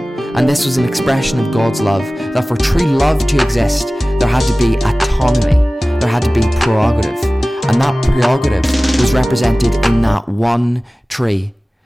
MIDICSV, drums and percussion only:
0, 0, Header, 1, 2, 480
1, 0, Start_track
1, 0, Key_signature, -2, "minor"
1, 0, Tempo, 402685
1, 1174, Time_signature, 4, 2, 24, 8
1, 12098, End_track
2, 0, Start_track
2, 0, Title_t, "Drums"
2, 3094, Note_on_c, 9, 42, 69
2, 3213, Note_off_c, 9, 42, 0
2, 3327, Note_on_c, 9, 42, 75
2, 3447, Note_off_c, 9, 42, 0
2, 3573, Note_on_c, 9, 42, 74
2, 3692, Note_off_c, 9, 42, 0
2, 3815, Note_on_c, 9, 42, 67
2, 3934, Note_off_c, 9, 42, 0
2, 3935, Note_on_c, 9, 42, 39
2, 4049, Note_off_c, 9, 42, 0
2, 4049, Note_on_c, 9, 42, 89
2, 4054, Note_on_c, 9, 39, 122
2, 4169, Note_off_c, 9, 42, 0
2, 4173, Note_off_c, 9, 39, 0
2, 4536, Note_on_c, 9, 42, 71
2, 4655, Note_off_c, 9, 42, 0
2, 4774, Note_on_c, 9, 42, 90
2, 4893, Note_off_c, 9, 42, 0
2, 5014, Note_on_c, 9, 42, 73
2, 5133, Note_off_c, 9, 42, 0
2, 5248, Note_on_c, 9, 46, 84
2, 5367, Note_off_c, 9, 46, 0
2, 5494, Note_on_c, 9, 42, 76
2, 5613, Note_off_c, 9, 42, 0
2, 5730, Note_on_c, 9, 42, 69
2, 5850, Note_off_c, 9, 42, 0
2, 5970, Note_on_c, 9, 42, 89
2, 5975, Note_on_c, 9, 39, 125
2, 6089, Note_off_c, 9, 42, 0
2, 6094, Note_off_c, 9, 39, 0
2, 6214, Note_on_c, 9, 42, 47
2, 6294, Note_off_c, 9, 42, 0
2, 6294, Note_on_c, 9, 42, 66
2, 6374, Note_off_c, 9, 42, 0
2, 6374, Note_on_c, 9, 42, 81
2, 6456, Note_off_c, 9, 42, 0
2, 6456, Note_on_c, 9, 42, 71
2, 6574, Note_on_c, 9, 36, 99
2, 6575, Note_off_c, 9, 42, 0
2, 6693, Note_off_c, 9, 36, 0
2, 6933, Note_on_c, 9, 42, 71
2, 7052, Note_off_c, 9, 42, 0
2, 7167, Note_on_c, 9, 42, 73
2, 7286, Note_off_c, 9, 42, 0
2, 7412, Note_on_c, 9, 42, 74
2, 7531, Note_off_c, 9, 42, 0
2, 7653, Note_on_c, 9, 42, 65
2, 7773, Note_off_c, 9, 42, 0
2, 7774, Note_on_c, 9, 42, 40
2, 7887, Note_off_c, 9, 42, 0
2, 7887, Note_on_c, 9, 42, 86
2, 7892, Note_on_c, 9, 39, 123
2, 8007, Note_off_c, 9, 42, 0
2, 8011, Note_off_c, 9, 39, 0
2, 8376, Note_on_c, 9, 42, 72
2, 8495, Note_off_c, 9, 42, 0
2, 8614, Note_on_c, 9, 42, 90
2, 8733, Note_off_c, 9, 42, 0
2, 8853, Note_on_c, 9, 42, 71
2, 8972, Note_off_c, 9, 42, 0
2, 9087, Note_on_c, 9, 46, 82
2, 9094, Note_on_c, 9, 42, 45
2, 9207, Note_off_c, 9, 46, 0
2, 9214, Note_off_c, 9, 42, 0
2, 9214, Note_on_c, 9, 42, 79
2, 9333, Note_off_c, 9, 42, 0
2, 9333, Note_on_c, 9, 42, 75
2, 9452, Note_off_c, 9, 42, 0
2, 9570, Note_on_c, 9, 42, 69
2, 9690, Note_off_c, 9, 42, 0
2, 9809, Note_on_c, 9, 42, 90
2, 9814, Note_on_c, 9, 39, 127
2, 9928, Note_off_c, 9, 42, 0
2, 9933, Note_off_c, 9, 39, 0
2, 10058, Note_on_c, 9, 42, 74
2, 10177, Note_off_c, 9, 42, 0
2, 10295, Note_on_c, 9, 38, 62
2, 10295, Note_on_c, 9, 42, 44
2, 10355, Note_off_c, 9, 38, 0
2, 10355, Note_on_c, 9, 38, 62
2, 10375, Note_off_c, 9, 42, 0
2, 10375, Note_on_c, 9, 42, 59
2, 10415, Note_off_c, 9, 38, 0
2, 10415, Note_on_c, 9, 38, 81
2, 10454, Note_off_c, 9, 42, 0
2, 10454, Note_on_c, 9, 42, 75
2, 10475, Note_off_c, 9, 38, 0
2, 10475, Note_on_c, 9, 38, 77
2, 10534, Note_off_c, 9, 38, 0
2, 10534, Note_on_c, 9, 38, 96
2, 10573, Note_off_c, 9, 42, 0
2, 10594, Note_off_c, 9, 38, 0
2, 10594, Note_on_c, 9, 38, 89
2, 10654, Note_off_c, 9, 38, 0
2, 10654, Note_on_c, 9, 38, 111
2, 10713, Note_off_c, 9, 38, 0
2, 10713, Note_on_c, 9, 38, 100
2, 10773, Note_on_c, 9, 42, 68
2, 10832, Note_off_c, 9, 38, 0
2, 10892, Note_off_c, 9, 42, 0
2, 11007, Note_on_c, 9, 42, 75
2, 11126, Note_off_c, 9, 42, 0
2, 11251, Note_on_c, 9, 42, 75
2, 11370, Note_off_c, 9, 42, 0
2, 11494, Note_on_c, 9, 42, 66
2, 11613, Note_off_c, 9, 42, 0
2, 11615, Note_on_c, 9, 42, 40
2, 11729, Note_off_c, 9, 42, 0
2, 11729, Note_on_c, 9, 42, 89
2, 11734, Note_on_c, 9, 39, 125
2, 11848, Note_off_c, 9, 42, 0
2, 11853, Note_off_c, 9, 39, 0
2, 12098, End_track
0, 0, End_of_file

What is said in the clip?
And this was an expression of God's love, that for true love to exist, there had to be autonomy. There had to be prerogative. And that prerogative was represented in that one tree.